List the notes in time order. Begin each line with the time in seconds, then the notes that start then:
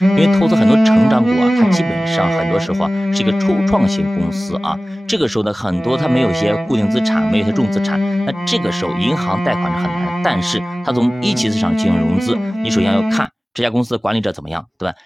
0.04 G3
0.42 A3
1.25 B3
1.70 E3
2.68 G3
5.73 E3
6.68 A3
7.53 G3
8.36 F3
10.88 B2
11.35 A3
12.17 B3
12.36 G3
12.54 A3